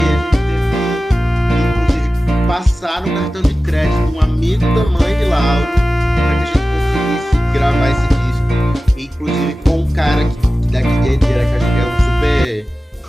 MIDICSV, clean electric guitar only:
0, 0, Header, 1, 3, 480
1, 0, Start_track
1, 0, Key_signature, -2, "major"
1, 0, Tempo, 777202
1, 682, Time_signature, 4, 2, 24, 8
1, 7689, End_track
2, 0, Start_track
2, 0, Title_t, "Clean electric guitar"
2, 0, Program_c, 0, 27
2, 0, Note_on_c, 0, 53, 83
2, 0, Note_on_c, 0, 58, 86
2, 0, Note_on_c, 0, 62, 88
2, 0, Note_on_c, 0, 65, 83
2, 81, Note_off_c, 0, 53, 0
2, 83, Note_off_c, 0, 58, 0
2, 85, Note_off_c, 0, 62, 0
2, 86, Note_off_c, 0, 65, 0
2, 441, Note_on_c, 0, 53, 85
2, 445, Note_on_c, 0, 58, 90
2, 448, Note_on_c, 0, 62, 89
2, 451, Note_on_c, 0, 65, 96
2, 564, Note_off_c, 0, 53, 0
2, 566, Note_off_c, 0, 58, 0
2, 568, Note_off_c, 0, 62, 0
2, 569, Note_off_c, 0, 65, 0
2, 921, Note_on_c, 0, 53, 83
2, 925, Note_on_c, 0, 58, 94
2, 927, Note_on_c, 0, 62, 83
2, 931, Note_on_c, 0, 65, 90
2, 1044, Note_off_c, 0, 53, 0
2, 1046, Note_off_c, 0, 58, 0
2, 1047, Note_off_c, 0, 62, 0
2, 1049, Note_off_c, 0, 65, 0
2, 1400, Note_on_c, 0, 53, 77
2, 1404, Note_on_c, 0, 58, 84
2, 1407, Note_on_c, 0, 62, 82
2, 1412, Note_on_c, 0, 65, 92
2, 1524, Note_off_c, 0, 53, 0
2, 1526, Note_off_c, 0, 58, 0
2, 1528, Note_off_c, 0, 62, 0
2, 1530, Note_off_c, 0, 65, 0
2, 1882, Note_on_c, 0, 53, 89
2, 1887, Note_on_c, 0, 58, 82
2, 1890, Note_on_c, 0, 62, 91
2, 1893, Note_on_c, 0, 65, 100
2, 2005, Note_off_c, 0, 53, 0
2, 2008, Note_off_c, 0, 58, 0
2, 2009, Note_off_c, 0, 62, 0
2, 2011, Note_off_c, 0, 65, 0
2, 2365, Note_on_c, 0, 53, 82
2, 2368, Note_on_c, 0, 58, 86
2, 2373, Note_on_c, 0, 62, 94
2, 2375, Note_on_c, 0, 65, 106
2, 2487, Note_off_c, 0, 53, 0
2, 2489, Note_off_c, 0, 58, 0
2, 2491, Note_off_c, 0, 62, 0
2, 2492, Note_off_c, 0, 65, 0
2, 2846, Note_on_c, 0, 53, 94
2, 2850, Note_on_c, 0, 58, 89
2, 2853, Note_on_c, 0, 62, 87
2, 2857, Note_on_c, 0, 65, 100
2, 2967, Note_off_c, 0, 53, 0
2, 2970, Note_off_c, 0, 58, 0
2, 2971, Note_off_c, 0, 62, 0
2, 2973, Note_off_c, 0, 65, 0
2, 3326, Note_on_c, 0, 53, 84
2, 3328, Note_on_c, 0, 58, 85
2, 3331, Note_on_c, 0, 62, 83
2, 3335, Note_on_c, 0, 65, 94
2, 3448, Note_off_c, 0, 53, 0
2, 3449, Note_off_c, 0, 58, 0
2, 3450, Note_off_c, 0, 62, 0
2, 3452, Note_off_c, 0, 65, 0
2, 3808, Note_on_c, 0, 53, 85
2, 3811, Note_on_c, 0, 58, 87
2, 3815, Note_on_c, 0, 62, 91
2, 3817, Note_on_c, 0, 65, 96
2, 3929, Note_off_c, 0, 53, 0
2, 3930, Note_off_c, 0, 58, 0
2, 3933, Note_off_c, 0, 62, 0
2, 3933, Note_off_c, 0, 65, 0
2, 4283, Note_on_c, 0, 53, 88
2, 4289, Note_on_c, 0, 58, 79
2, 4291, Note_on_c, 0, 62, 92
2, 4294, Note_on_c, 0, 65, 96
2, 4406, Note_off_c, 0, 53, 0
2, 4409, Note_off_c, 0, 58, 0
2, 4410, Note_off_c, 0, 62, 0
2, 4412, Note_off_c, 0, 65, 0
2, 4766, Note_on_c, 0, 53, 69
2, 4770, Note_on_c, 0, 58, 87
2, 4773, Note_on_c, 0, 62, 90
2, 4776, Note_on_c, 0, 65, 85
2, 4888, Note_off_c, 0, 53, 0
2, 4890, Note_off_c, 0, 58, 0
2, 4891, Note_off_c, 0, 62, 0
2, 4893, Note_off_c, 0, 65, 0
2, 5245, Note_on_c, 0, 53, 79
2, 5248, Note_on_c, 0, 58, 77
2, 5252, Note_on_c, 0, 62, 76
2, 5256, Note_on_c, 0, 65, 79
2, 5368, Note_off_c, 0, 53, 0
2, 5369, Note_off_c, 0, 58, 0
2, 5371, Note_off_c, 0, 62, 0
2, 5373, Note_off_c, 0, 65, 0
2, 5722, Note_on_c, 0, 53, 89
2, 5727, Note_on_c, 0, 58, 95
2, 5729, Note_on_c, 0, 62, 104
2, 5733, Note_on_c, 0, 65, 100
2, 5846, Note_off_c, 0, 53, 0
2, 5848, Note_off_c, 0, 58, 0
2, 5849, Note_off_c, 0, 62, 0
2, 5851, Note_off_c, 0, 65, 0
2, 6206, Note_on_c, 0, 53, 94
2, 6211, Note_on_c, 0, 58, 98
2, 6215, Note_on_c, 0, 62, 96
2, 6217, Note_on_c, 0, 65, 91
2, 6328, Note_off_c, 0, 53, 0
2, 6330, Note_off_c, 0, 58, 0
2, 6332, Note_off_c, 0, 62, 0
2, 6333, Note_off_c, 0, 65, 0
2, 6688, Note_on_c, 0, 53, 89
2, 6692, Note_on_c, 0, 58, 97
2, 6695, Note_on_c, 0, 62, 102
2, 6699, Note_on_c, 0, 65, 93
2, 6808, Note_off_c, 0, 53, 0
2, 6810, Note_off_c, 0, 58, 0
2, 6812, Note_off_c, 0, 62, 0
2, 6814, Note_off_c, 0, 65, 0
2, 7166, Note_on_c, 0, 53, 80
2, 7169, Note_on_c, 0, 58, 80
2, 7174, Note_on_c, 0, 62, 86
2, 7176, Note_on_c, 0, 65, 81
2, 7287, Note_off_c, 0, 53, 0
2, 7289, Note_off_c, 0, 58, 0
2, 7291, Note_off_c, 0, 62, 0
2, 7292, Note_off_c, 0, 65, 0
2, 7646, Note_on_c, 0, 53, 81
2, 7650, Note_on_c, 0, 58, 94
2, 7654, Note_on_c, 0, 62, 83
2, 7656, Note_on_c, 0, 65, 98
2, 7689, Note_off_c, 0, 53, 0
2, 7689, Note_off_c, 0, 58, 0
2, 7689, Note_off_c, 0, 62, 0
2, 7689, Note_off_c, 0, 65, 0
2, 7689, End_track
3, 0, Start_track
3, 0, Title_t, "Muted clean electric guitar strokes"
3, 1555, Note_on_c, 9, 29, 39
3, 1617, Note_off_c, 9, 29, 0
3, 3479, Note_on_c, 9, 29, 40
3, 3541, Note_off_c, 9, 29, 0
3, 5400, Note_on_c, 9, 29, 45
3, 5462, Note_off_c, 9, 29, 0
3, 7325, Note_on_c, 9, 29, 52
3, 7386, Note_off_c, 9, 29, 0
3, 7689, End_track
0, 0, End_of_file